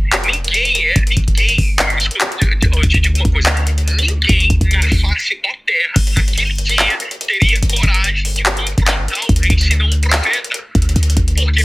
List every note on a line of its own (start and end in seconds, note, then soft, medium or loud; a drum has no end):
0.00 0.92 F1 loud
0.13 clap loud
0.13 closed hi-hat medium
0.24 closed hi-hat medium
0.33 closed hi-hat medium
0.44 closed hi-hat medium
0.54 closed hi-hat medium
0.65 closed hi-hat medium
0.75 closed hi-hat medium
0.96 1.16 G1 loud
0.96 kick loud
0.96 closed hi-hat medium
1.07 closed hi-hat medium
1.17 1.57 G1 loud
1.17 kick medium
1.17 closed hi-hat medium
1.28 kick medium
1.28 closed hi-hat medium
1.38 closed hi-hat medium
1.49 closed hi-hat medium
1.58 2.09 G1 loud
1.58 kick medium
1.58 open hi-hat medium
1.79 clap loud
1.79 closed hi-hat medium
1.90 closed hi-hat medium
2.00 closed hi-hat medium
2.11 closed hi-hat medium
2.21 clap loud
2.21 closed hi-hat medium
2.32 closed hi-hat medium
2.42 2.62 G1 loud
2.42 kick medium
2.42 closed hi-hat medium
2.62 2.82 D2 loud
2.62 kick loud
2.62 closed hi-hat medium
2.73 closed hi-hat medium
2.83 2.94 D2 loud
2.83 kick medium
2.83 closed hi-hat medium
2.94 3.24 D2 loud
2.94 kick medium
2.94 closed hi-hat medium
3.04 closed hi-hat medium
3.15 closed hi-hat medium
3.25 4.25 D2 loud
3.25 kick medium
3.25 closed hi-hat soft
3.46 clap loud
3.46 closed hi-hat medium
3.57 closed hi-hat medium
3.67 closed hi-hat medium
3.78 closed hi-hat medium
3.88 closed hi-hat medium
3.99 closed hi-hat medium
4.08 closed hi-hat medium
4.29 4.49 D2 loud
4.29 kick loud
4.29 closed hi-hat medium
4.40 closed hi-hat medium
4.50 4.61 D2 loud
4.50 kick medium
4.50 closed hi-hat medium
4.61 4.90 D2 loud
4.61 kick medium
4.61 closed hi-hat medium
4.71 closed hi-hat medium
4.82 closed hi-hat medium
4.92 5.12 D2 loud
4.92 kick medium
4.92 open hi-hat medium
5.96 6.16 G1 loud
5.96 kick loud
5.96 closed hi-hat medium
5.96 crash loud
6.07 closed hi-hat medium
6.17 6.87 G1 loud
6.17 kick loud
6.17 closed hi-hat medium
6.28 closed hi-hat medium
6.38 closed hi-hat medium
6.58 closed hi-hat medium
6.69 closed hi-hat medium
6.79 clap loud
6.79 closed hi-hat medium
6.90 closed hi-hat medium
7.00 closed hi-hat medium
7.11 closed hi-hat medium
7.21 closed hi-hat medium
7.42 7.62 G1 loud
7.42 kick medium
7.42 closed hi-hat medium
7.49 closed hi-hat medium
7.56 closed hi-hat medium
7.63 7.83 G1 loud
7.63 closed hi-hat medium
7.70 closed hi-hat medium
7.76 closed hi-hat medium
7.83 8.74 G1 loud
7.83 kick loud
7.83 closed hi-hat medium
7.94 closed hi-hat medium
8.04 closed hi-hat medium
8.25 open hi-hat medium
8.36 closed hi-hat medium
8.46 clap loud
8.46 closed hi-hat medium
8.57 closed hi-hat medium
8.67 closed hi-hat medium
8.78 9.07 G1 loud
8.78 kick medium
8.78 closed hi-hat medium
8.88 clap loud
8.88 closed hi-hat medium
9.08 closed hi-hat medium
9.15 closed hi-hat medium
9.22 closed hi-hat medium
9.29 9.49 D2 loud
9.29 kick loud
9.29 closed hi-hat medium
9.36 closed hi-hat medium
9.43 closed hi-hat medium
9.50 10.21 D2 loud
9.50 kick medium
9.50 closed hi-hat medium
9.61 closed hi-hat medium
9.71 closed hi-hat medium
9.92 closed hi-hat medium
10.03 closed hi-hat medium
10.13 clap loud
10.13 closed hi-hat medium
10.24 closed hi-hat medium
10.33 closed hi-hat medium
10.44 closed hi-hat medium
10.54 closed hi-hat medium
10.75 10.95 D2 loud
10.75 kick medium
10.75 closed hi-hat medium
10.82 closed hi-hat medium
10.89 closed hi-hat medium
10.96 11.16 D2 loud
10.96 closed hi-hat medium
11.03 closed hi-hat medium
11.10 closed hi-hat medium
11.17 11.64 D2 loud
11.17 kick medium
11.17 closed hi-hat medium
11.28 closed hi-hat medium
11.38 closed hi-hat medium
11.58 open hi-hat medium